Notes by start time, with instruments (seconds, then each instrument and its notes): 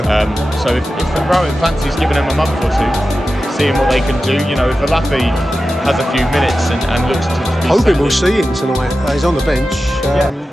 0.04 analog synth bass D2, analog synth pad E3 A3 D4 A4 D5, synth arpeggio sound D4, kick, closed hi-hat
0.20 synth arpeggio sound E4, closed hi-hat
0.36 analog synth bass D2, synth arpeggio sound A4, closed hi-hat
0.52 synth arpeggio sound E4, closed hi-hat
0.68 analog synth bass D2, synth arpeggio sound D4, closed hi-hat
0.84 synth arpeggio sound E4, closed hi-hat
1.00 analog synth bass D1, synth arpeggio sound A4, closed hi-hat
1.16 analog synth bass D2, synth arpeggio sound E4, closed hi-hat
1.33 analog synth bass D2, synth arpeggio sound D4, snare, closed hi-hat
1.49 synth arpeggio sound E4, closed hi-hat
1.66 analog synth bass D1, synth arpeggio sound E5, closed hi-hat
1.82 synth arpeggio sound A4, closed hi-hat
1.97 analog synth bass D2, synth arpeggio sound E4, closed hi-hat
2.13 synth arpeggio sound D4, closed hi-hat
2.30 analog synth bass D2, synth arpeggio sound D4, closed hi-hat
2.45 synth arpeggio sound A4, closed hi-hat
2.62 analog synth bass G1, analog synth pad G3 B3, synth arpeggio sound B3, kick, closed hi-hat
2.78 synth arpeggio sound D4, closed hi-hat
2.94 analog synth bass G1, synth arpeggio sound G4, closed hi-hat
3.10 synth arpeggio sound D4, closed hi-hat
3.27 analog synth bass G1, synth arpeggio sound B3, closed hi-hat
3.43 synth arpeggio sound D4, closed hi-hat
3.59 analog synth bass G2, synth arpeggio sound G4, analog synth lead B4, closed hi-hat
3.75 analog synth bass G1, synth arpeggio sound D4, closed hi-hat
3.91 analog synth bass G1, synth arpeggio sound B3, analog synth lead D5, snare, closed hi-hat
4.07 synth arpeggio sound D4, closed hi-hat
4.23 analog synth bass G2, synth arpeggio sound G4, closed hi-hat
4.39 synth arpeggio sound D4, closed hi-hat
4.55 analog synth bass G1, synth arpeggio sound B3, analog synth lead D5, kick, closed hi-hat
4.71 synth arpeggio sound D4, closed hi-hat
4.87 analog synth bass G1, synth arpeggio sound G4, analog synth lead E5, closed hi-hat
5.04 synth arpeggio sound D4, closed hi-hat
5.20 analog synth bass E2, synth arpeggio sound B3, analog synth pad B3 E4 B4 E5, kick, closed hi-hat
5.36 synth arpeggio sound E4, closed hi-hat
5.52 analog synth bass E2, synth arpeggio sound G4, closed hi-hat
5.68 synth arpeggio sound E4, closed hi-hat
5.84 analog synth bass E2, synth arpeggio sound B3, closed hi-hat
6.00 synth arpeggio sound E4, closed hi-hat
6.17 analog synth bass E1, synth arpeggio sound G4, closed hi-hat
6.33 analog synth bass E2, synth arpeggio sound E4, closed hi-hat
6.49 analog synth bass E2, synth arpeggio sound B3, snare, closed hi-hat
6.65 synth arpeggio sound E4, closed hi-hat
6.81 analog synth bass E1, synth arpeggio sound G4, closed hi-hat
6.97 synth arpeggio sound E4, closed hi-hat
7.14 analog synth bass E2, synth arpeggio sound B3, closed hi-hat
7.30 synth arpeggio sound E4, closed hi-hat
7.45 analog synth bass E2, synth arpeggio sound G4, closed hi-hat
7.61 synth arpeggio sound E4, closed hi-hat
7.78 analog synth bass C2, analog synth pad G3 C4 C5, synth arpeggio sound C4, analog synth lead G4, kick, closed hi-hat
7.94 synth arpeggio sound E4, closed hi-hat
8.10 analog synth bass C2, synth arpeggio sound G4, analog synth lead G4, closed hi-hat
8.26 synth arpeggio sound E4, closed hi-hat
8.43 analog synth bass C2, synth arpeggio sound C4, closed hi-hat
8.59 synth arpeggio sound E4, closed hi-hat
8.75 analog synth bass G1, synth arpeggio sound G4, analog synth lead C5, closed hi-hat
8.90 analog synth bass C2, synth arpeggio sound E4, closed hi-hat
9.07 analog synth bass C2, synth arpeggio sound C4, snare, closed hi-hat
9.23 synth arpeggio sound E4, closed hi-hat
9.39 analog synth bass G1, synth arpeggio sound G4, analog synth lead C5, closed hi-hat
9.56 synth arpeggio sound E4, closed hi-hat
9.72 analog synth bass C2, synth arpeggio sound C4, kick, closed hi-hat
9.87 synth arpeggio sound E4, closed hi-hat
10.03 analog synth bass C2, synth arpeggio sound G4, closed hi-hat
10.20 synth arpeggio sound E4, closed hi-hat